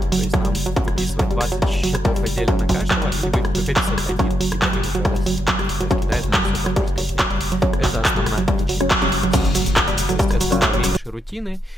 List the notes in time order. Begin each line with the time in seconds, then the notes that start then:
0.02 F#1, closed hi-hat
0.12 F#1 F#3, open hi-hat
0.23 F#1, closed hi-hat
0.34 F#3, kick, cross-stick, closed hi-hat
0.45 F#1 G3, closed hi-hat
0.55 F#1, open hi-hat
0.66 F#1 F#3, closed hi-hat
0.76 F#3 C#4 C#5, kick, closed hi-hat
0.88 F#1, cross-stick, closed hi-hat
0.98 F#1 F#3, open hi-hat
1.09 F#1, closed hi-hat
1.19 F#3, kick, closed hi-hat
1.30 F#1 G3, closed hi-hat
1.41 F#1, cross-stick, open hi-hat
1.52 F#1 F#3, closed hi-hat
1.62 G3, kick, closed hi-hat
1.73 F#1, closed hi-hat
1.83 F#1 F#3, open hi-hat
1.95 F#1, cross-stick, closed hi-hat
2.05 G3, kick, closed hi-hat
2.16 F#1 G3, closed hi-hat
2.26 F#1, open hi-hat
2.38 F#1 F#3, closed hi-hat
2.48 F#3 C#4 C#5, kick, closed hi-hat
2.59 F#1, closed hi-hat
2.69 F#1 F#3, kick, open hi-hat
2.81 F#1, closed hi-hat
2.91 F#3, kick, cross-stick, clap, closed hi-hat
3.02 F#1 G3, closed hi-hat
3.12 F#1, open hi-hat
3.23 F#1 F#3, closed hi-hat
3.33 G3, kick, closed hi-hat
3.45 F#1, cross-stick, closed hi-hat
3.55 F#1 F#3, open hi-hat
3.66 F#1, closed hi-hat
3.76 F#3, kick, clap, closed hi-hat
3.88 F#1 G3, closed hi-hat
3.98 F#1, cross-stick, open hi-hat
4.09 F#1 F#3, closed hi-hat
4.19 F#3 C#4 C#5, kick, closed hi-hat
4.30 F#1, closed hi-hat
4.41 F#1 F#3, open hi-hat
4.52 F#1, cross-stick, closed hi-hat
4.62 F#3, kick, clap, closed hi-hat
4.73 F#1 G3, closed hi-hat
4.83 F#1, open hi-hat
4.95 F#1 F#3, closed hi-hat
5.05 G3, kick, cross-stick, closed hi-hat
5.16 F#1, closed hi-hat
5.26 F#1 F#3, open hi-hat
5.38 F#1, closed hi-hat
5.48 F#3, kick, clap, closed hi-hat
5.59 F#1 G3, cross-stick, closed hi-hat
5.69 F#1, open hi-hat
5.81 F#1 F#3, closed hi-hat
5.91 F#3 C#4 C#5, kick, closed hi-hat
6.02 F#1, closed hi-hat
6.12 F#1 F#3, kick, cross-stick, open hi-hat
6.23 F#1, closed hi-hat
6.34 F#3, kick, clap, closed hi-hat
6.45 F#1 G3, closed hi-hat
6.55 F#1, open hi-hat
6.66 F#1 F#3, cross-stick, closed hi-hat
6.76 G3, kick, closed hi-hat
6.88 F#1, closed hi-hat
6.98 F#1 F#3, open hi-hat
7.09 F#1, closed hi-hat
7.19 F#3, kick, cross-stick, clap, closed hi-hat
7.30 F#1 G3, closed hi-hat
7.41 F#1, open hi-hat
7.52 F#1 F#3, closed hi-hat
7.62 F#3 C#4 C#5, kick, closed hi-hat
7.73 F#1, cross-stick, closed hi-hat
7.83 F#1 F#3, kick, clap, open hi-hat
7.95 F#1, closed hi-hat
8.05 F#3, kick, clap, closed hi-hat
8.16 F#1 G3, closed hi-hat
8.26 F#1, cross-stick, open hi-hat
8.38 F#1 F#3, closed hi-hat
8.48 G3, kick, closed hi-hat
8.59 F#1, closed hi-hat
8.69 F#1 F#3, open hi-hat
8.81 F#1 F#3 C#4 C#5, cross-stick, closed hi-hat
8.91 F#3, kick, clap, closed hi-hat
9.02 F#1 F#3 G3 C#4 C#5, closed hi-hat
9.12 F#1, open hi-hat
9.23 F#1 F#3, closed hi-hat
9.33 F#3 C#4 F#4 C#5, kick, closed hi-hat, crash, impact, shaker
9.45 F#1, closed hi-hat, shaker
9.55 F#1 F#3, open hi-hat, shaker
9.66 F#1, closed hi-hat, shaker
9.76 F#3, kick, cross-stick, clap, closed hi-hat, shaker
9.88 F#1 G3, closed hi-hat, shaker
9.98 F#1, open hi-hat, shaker
10.09 F#1 F#3, closed hi-hat, shaker
10.19 G3, kick, closed hi-hat, shaker
10.30 F#1, cross-stick, closed hi-hat, shaker
10.41 F#1 F#3, open hi-hat, shaker
10.52 F#1 F#3 C#4 C#5, closed hi-hat, shaker
10.62 F#3, kick, clap, closed hi-hat, shaker
10.73 F#1 F#3 G3 C#4 C#5, closed hi-hat, shaker
10.83 F#1, cross-stick, open hi-hat, shaker